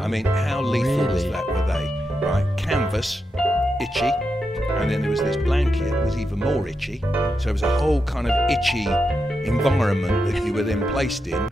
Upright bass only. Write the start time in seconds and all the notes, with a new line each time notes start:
Already playing: G2
0.25 G2
0.48 F#2
0.87 F#2
1.10 C2
1.50 C2
1.71 D2
2.10 D2
2.33 G2
2.73 G2
2.95 F#2
3.34 F#2
3.55 C2
3.96 B1
4.18 A1
4.56 A1
4.80 D2
5.18 D2
5.40 C#2
5.79 C#2
6.02 G1
6.41 G1
6.64 G1
7.02 G1
7.25 C2
7.65 C2
7.87 B1
8.26 B1
8.49 F1
8.87 F1
9.08 D2
9.47 D2
9.70 G2
10.09 G2
10.31 F#2
10.70 F#2
10.92 C2
11.31 C2